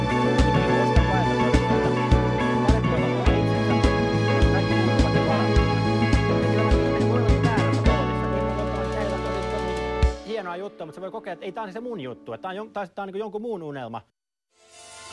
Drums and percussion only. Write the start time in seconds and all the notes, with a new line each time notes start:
0.09 open hi-hat
0.24 high conga
0.39 kick, snare, clap, closed hi-hat, muted conga
0.55 high conga, low conga
0.67 open hi-hat, muted conga, low conga
0.96 kick, closed hi-hat, muted conga
1.26 open hi-hat
1.41 high conga
1.54 kick, snare, clap, closed hi-hat, muted conga
1.70 high conga
1.84 open hi-hat, muted conga, low conga
2.11 kick, closed hi-hat, muted conga
2.40 open hi-hat, muted conga
2.55 high conga
2.68 kick, snare, clap, closed hi-hat, muted conga
2.85 high conga, low conga
2.97 open hi-hat, low conga
3.26 kick, closed hi-hat, muted conga
3.55 open hi-hat, muted conga
3.71 high conga
3.84 kick, snare, clap, closed hi-hat, muted conga
3.99 high conga
4.14 open hi-hat, muted conga, low conga
4.42 kick, closed hi-hat
4.70 open hi-hat
4.85 high conga
4.99 kick, snare, clap, closed hi-hat, muted conga
5.15 high conga, low conga
5.27 open hi-hat, low conga
5.56 kick, closed hi-hat, muted conga
5.85 open hi-hat, muted conga
6.01 high conga
6.13 kick, snare, clap, closed hi-hat, muted conga
6.29 high conga
6.43 open hi-hat, muted conga, low conga
6.71 kick, snare, muted conga
7.00 snare, muted conga
7.15 high conga
7.29 kick, snare, muted conga
7.44 snare, high conga, low conga
7.57 snare, low conga
7.73 snare
7.86 kick, crash, high conga
8.15 crash
8.24 ride
8.33 crash
8.40 ride
8.49 crash
8.59 ride
8.67 crash
8.75 ride
8.84 crash
8.92 ride
9.00 crash
9.10 ride
9.18 crash
9.26 ride
9.34 crash
9.42 ride
9.50 crash
9.58 ride
9.68 crash
9.77 ride
10.02 kick, crash